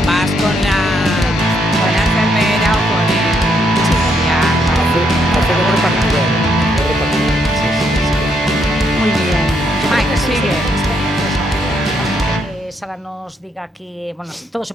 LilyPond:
<<
  \new Staff \with { instrumentName = "Distorted electric guitar" } { \clef bass \time 4/4 \key d \dorian \tempo 4 = 178 r1 | <a, e a>4 <a, e a>8 <a, e a>8 <a, e a>4 <a, e a>8 <a, e a>8 | <a, e a>4 <a, e a>8 <a, e a>8 <a, e a>4 <a, e a>8 <e, b, e>8 | <e, b, e>4 <e, b, e>8 <e, b, e>8 <e, b, e>4 <e, b, e>8 <e, b, e>8 |
<a, e a>4 <a, e a>8 <a, e a>8 <a, e a>4 <a, e a>8 <a, e a>8 | <d a d'>8 <d a d'>8 <d a d'>8 <d a d'>8 <d a d'>8 <d a d'>8 <d a d'>8 <d a d'>8 | <d a d'>8 <d a d'>8 <d a d'>8 <d a d'>8 <d a d'>8 <d a d'>8 <d a d'>8 <d a d'>8 | <g, d g>8 <g, d g>8 <g, d g>8 <g, d g>8 <g, d g>8 <g, d g>8 <g, d g>8 <g, d g>8 |
<g, d g>8 <g, d g>8 <g, d g>8 <g, d g>8 <g, d g>8 <g, d g>8 <g, d g>8 <g, d g>8 | <a, e a>8 r2. r8 | }
  \new Staff \with { instrumentName = "Overdriven electric guitar" } { \clef bass \time 4/4 \key d \dorian <g, d g>4 <g, d g>8 <g, d g>8 <g, d g>4 <g, d g>8 <a, e a>8 | <a, e a>4 <a, e a>8 <a, e a>8 <a, e a>4 <a, e a>8 <a, e a>8 | <a, e a>4 <a, e a>8 <a, e a>8 <a, e a>4 <a, e a>8 <e, b, e>8 | <e, b, e>4 <e, b, e>8 <e, b, e>8 <e, b, e>4 <e, b, e>8 <e, b, e>8 |
<a, e a>4 <a, e a>8 <a, e a>8 <a, e a>4 <a, e a>8 <a, e a>8 | <d a d'>8 <d a d'>8 <d a d'>8 <d a d'>8 <d a d'>8 <d a d'>8 <d a d'>8 <d a d'>8 | <d a d'>8 <d a d'>8 <d a d'>8 <d a d'>8 <d a d'>8 <d a d'>8 <d a d'>8 <d a d'>8 | <g, d g>8 <g, d g>8 <g, d g>8 <g, d g>8 <g, d g>8 <g, d g>8 <g, d g>8 <g, d g>8 |
<g, d g>8 <g, d g>8 <g, d g>8 <g, d g>8 <g, d g>8 <g, d g>8 <g, d g>8 <g, d g>8 | <a, e a>8 r2. r8 | }
  \new Staff \with { instrumentName = "Picked electric bass" } { \clef bass \time 4/4 \key d \dorian g,,8 g,,8 g,,8 g,,8 g,,8 g,,8 g,,8 a,,8 | a,,8 a,,8 a,,8 a,,8 a,,8 a,8 a,,8 a,,8 | a,,8 a,,8 a,,8 a,,8 a,,8 a,,8 a,,8 e,,8 | e,,8 e,,8 e,,8 e,,8 e,,8 e,8 e,,8 e,,8 |
a,,8 a,,8 a,,8 a,,8 a,,8 a,,8 a,,4 | d,4 d,8 d,8 g,8 a,8 d,8 d,8 | d,4 d,8 d,8 d,8 a,8 f,8 d,8 | g,,4 g,,8 g,,8 c,8 d,8 g,,8 g,,8 |
g,,4 g,,8 g,,8 g,,8 d,8 b,,8 gis,,8 | a,,8 r2. r8 | }
  \new DrumStaff \with { instrumentName = "Drums" } \drummode { \time 4/4 <cymc bd>4 <cymc sn>8. bd16 <cymc bd>4 <cymc sn>8 bd8 | cymc4 <cymc sn>8. bd16 <cymc bd>4 <cymc sn>8. bd16 | <cymc bd>4 <cymc sn>8. bd16 <cymc bd>4 <cymc sn>8 <cymc bd>8 | cymc4 <cymc sn>8. bd16 <cymc bd>4 <cymc sn>8. bd16 |
<cymc bd>4 <cymc sn>8. bd16 <bd sn>8 tommh8 toml8 tomfh8 | <hho bd>4 <hho sn>8 bd8 <hho bd>4 <hho sn>8 bd8 | <hho bd>4 <hho sn>8 bd8 <hho bd>4 <hho sn>8 bd8 | <hho bd>4 <hho sn>8 bd8 <hho bd>4 <hho sn>8 bd8 |
<hho bd>4 <hho sn>8 bd8 <hho bd>4 <hho sn>8 sn8 | <cymc bd>4 r4 r4 r4 | }
>>